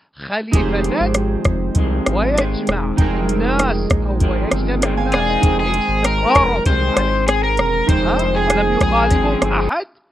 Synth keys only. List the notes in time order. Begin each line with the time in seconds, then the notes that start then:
0.52 D#4 G4 G#4
0.57 C5
2.97 D#4 G#4 G5
3.01 A#4
4.97 F5 G#5
5.13 D5 F5
5.29 C5 D#5
5.41 D#4 G#4 G5
5.46 C5
7.87 G#3 D#4 G5
7.92 C5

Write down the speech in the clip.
خليفة ويجمع الناس أو ويجتمع الناس أي استقرارهم عليه. ها؟ ولم يغالبهم أحد